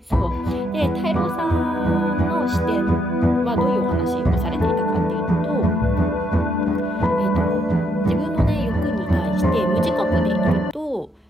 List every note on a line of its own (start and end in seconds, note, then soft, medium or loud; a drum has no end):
0.12 0.20 E2 soft
0.12 4.23 G3 medium
0.12 4.23 B3 medium
0.12 4.22 E4 medium
0.12 4.22 B4 medium
0.12 2.15 B5 soft
0.12 taiko soft
0.47 0.55 E2 soft
0.82 0.90 E2 soft
1.15 1.24 E2 soft
1.15 3.19 D6 soft
1.51 1.59 E2 soft
1.85 1.93 E2 soft
2.20 2.28 E2 soft
2.54 2.62 E2 soft
2.88 2.96 E2 soft
3.23 3.31 E2 soft
3.57 3.65 E2 soft
3.57 5.61 B4 soft
3.57 5.61 B5 soft
3.92 4.00 E2 soft
4.25 4.34 E2 medium
4.25 8.36 G3 medium
4.25 8.39 A3 medium
4.25 8.39 D4 medium
4.25 8.36 B4 medium
4.25 taiko soft
4.60 4.68 E2 soft
4.60 6.64 A4 soft
4.60 6.64 A5 soft
4.95 5.03 E2 soft
5.30 5.38 E2 soft
5.64 5.72 E2 soft
5.81 taiko soft
5.98 6.06 E2 soft
6.33 6.41 E2 medium
6.67 6.75 E2 soft
7.02 7.10 E2 soft
7.02 9.06 B4 soft
7.02 9.05 B5 soft
7.36 7.44 E2 medium
7.71 7.79 E2 soft
8.05 8.13 E2 soft
8.40 8.48 E2 medium
8.40 10.71 F#3 medium
8.40 10.71 A3 medium
8.40 10.71 D4 medium
8.40 10.71 D5 medium
8.40 taiko medium
8.74 8.82 E2 soft
9.09 9.17 E2 soft
9.44 9.52 E2 medium
9.44 10.71 C5 soft
9.44 10.71 C6 soft
9.78 9.86 E2 soft
10.12 10.20 E2 soft
10.47 10.55 E2 medium